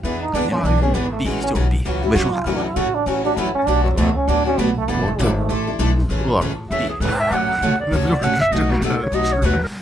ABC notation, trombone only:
X:1
M:4/4
L:1/8
Q:"Swing" 1/4=198
K:A
V:1 name="Trombone"
E ^D =D C D C B, A, | G, C z2 F E F =F | (3E D E F D C D E C | D F, A, C D C B, A, |
B, A, F, A,3 z2 | z8 | z8 | z8 |]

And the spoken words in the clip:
肯定发育吧，B，就是 B，为生孩子。二哥，我这 饿了吧？B，那不就是这这这吃吗？